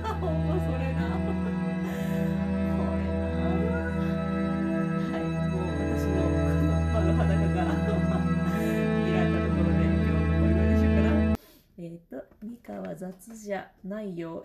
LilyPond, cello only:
\new Staff \with { instrumentName = "Cello" } { \clef bass \time 4/4 \key d \mixolydian \tempo 4 = 64 e4 fis4 g4. fis8 | g4. e8 d4 e4 | fis4 a4 g8 a8 a4 | }